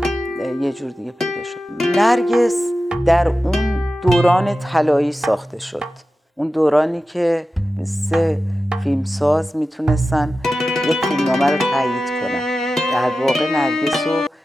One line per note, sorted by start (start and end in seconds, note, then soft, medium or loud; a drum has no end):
0.00 0.15 C2 medium
0.00 0.81 F4 medium
0.00 darbuka tek medium
0.05 1.20 G4 medium
1.21 1.83 G4 medium
1.80 1.93 F4 medium
1.80 3.09 G4 medium
1.94 3.56 F4 medium
2.33 darbuka tek medium
2.91 3.85 C2 medium
2.91 darbuka tek medium
3.53 4.79 G4 medium
4.07 5.95 C3 medium
4.07 darbuka dum medium
4.12 8.69 C5 medium
4.66 darbuka ka soft
4.94 darbuka ka soft
5.24 darbuka tek medium
5.81 darbuka tek medium
6.40 darbuka ka soft
6.97 darbuka ka soft
7.56 9.43 G2 medium
7.56 darbuka ka soft
8.13 darbuka tek medium
8.72 darbuka tek medium
9.88 10.34 C2 medium
9.88 darbuka dum medium
10.44 10.99 B3 medium
10.44 10.51 B4 medium
10.52 10.60 B4 medium
10.60 10.67 B4 medium
10.68 10.75 B4 medium
10.76 10.83 B4 medium
10.83 10.91 B4 medium
10.91 11.60 B4 medium
11.03 11.62 G3 medium
11.03 11.10 G4 medium
11.03 darbuka tek medium
11.11 11.18 G4 medium
11.18 11.26 G4 medium
11.26 11.34 G4 medium
11.34 11.40 G4 medium
11.41 11.47 G4 medium
11.48 12.73 G4 medium
11.60 13.37 B3 medium
11.60 12.83 B4 medium
11.60 darbuka tek medium
12.20 darbuka ka soft
12.77 13.82 C5 medium
13.28 13.41 D5 medium
13.35 13.94 D#4 medium
13.35 13.86 D#5 medium
13.87 14.00 D#5 medium
13.93 14.27 D4 loud
13.93 14.27 D5 medium
13.93 darbuka tek medium